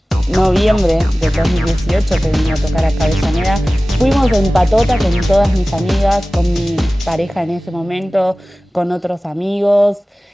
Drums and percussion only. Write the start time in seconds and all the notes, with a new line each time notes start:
0.11 kick, closed hi-hat, ride, shaker
0.23 closed hi-hat, shaker
0.34 mid tom, open hi-hat, shaker
0.45 closed hi-hat, mid tom, shaker
0.56 kick, snare, closed hi-hat, ride, shaker
0.67 closed hi-hat, shaker
0.78 open hi-hat, shaker
0.89 closed hi-hat, shaker
1.00 kick, closed hi-hat, ride, shaker
1.11 closed hi-hat, shaker
1.23 mid tom, open hi-hat, shaker
1.34 closed hi-hat, shaker
1.45 kick, snare, closed hi-hat, ride, shaker
1.56 closed hi-hat, shaker
1.67 open hi-hat, shaker
1.78 closed hi-hat, shaker
1.89 kick, closed hi-hat, ride, shaker
2.00 closed hi-hat, shaker
2.12 mid tom, open hi-hat, shaker
2.23 closed hi-hat, mid tom, shaker
2.34 kick, snare, closed hi-hat, ride, shaker
2.45 closed hi-hat, shaker
2.56 open hi-hat, shaker
2.67 closed hi-hat, shaker
2.78 kick, closed hi-hat, ride, shaker
2.89 closed hi-hat, shaker
3.00 mid tom, open hi-hat, shaker
3.12 closed hi-hat, shaker
3.23 kick, snare, closed hi-hat, ride, shaker
3.34 closed hi-hat, shaker
3.45 open hi-hat, shaker
3.56 closed hi-hat, shaker
3.67 kick, closed hi-hat, ride, shaker
3.78 closed hi-hat, shaker
3.89 mid tom, open hi-hat, shaker
4.00 closed hi-hat, mid tom, shaker
4.11 kick, snare, closed hi-hat, ride, shaker
4.23 closed hi-hat, shaker
4.34 open hi-hat, shaker
4.45 closed hi-hat, shaker
4.56 kick, closed hi-hat, ride, shaker
4.67 closed hi-hat, shaker
4.78 mid tom, open hi-hat, shaker
4.89 closed hi-hat, shaker
5.00 kick, snare, closed hi-hat, ride, shaker
5.11 closed hi-hat, shaker
5.22 open hi-hat, shaker
5.34 closed hi-hat, shaker
5.45 kick, closed hi-hat, ride, shaker
5.56 closed hi-hat, shaker
5.67 mid tom, open hi-hat, shaker
5.78 closed hi-hat, mid tom, shaker
5.89 kick, snare, closed hi-hat, ride, shaker
6.00 closed hi-hat, shaker
6.11 open hi-hat, shaker
6.23 closed hi-hat, shaker
6.34 kick, closed hi-hat, ride, shaker
6.45 closed hi-hat, shaker
6.56 mid tom, open hi-hat, shaker
6.67 closed hi-hat, shaker
6.78 kick, snare, closed hi-hat, ride, shaker
6.89 closed hi-hat, shaker
7.00 open hi-hat, shaker
7.12 closed hi-hat, shaker